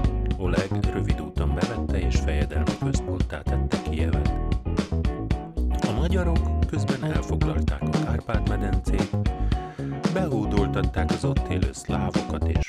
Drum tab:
HH |x-x-x-x-x-x-x-x-|x-x-x-x-x-x-x-x-|x-x-x-x-x-x-x-x-|x-x-x-x-x-x-x-x-|
CP |----x-------x---|----x-------x---|----x-------x---|----x-------x---|
SD |----o-------o---|----o-------o---|----o-------o---|----o-------o---|
BD |o-o---o-o-------|o-o---o-o------o|o-o---o-o-------|o-o---o-o-o----o|

HH |x-x-x-x-x-x-x-x-|x-x-x-x-x-x-x-x-|
CP |----x-------x---|----x-------x---|
SD |----o-------o---|----o-------o---|
BD |o-o---o-o-------|o-o---o-o------o|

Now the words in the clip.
Oleg rövid úton bevette és fejedelmi központtá tette Kievet. A magyarok közben elfoglalták a Kárpát-medencét, behódoltatták az ott élő szlávokat és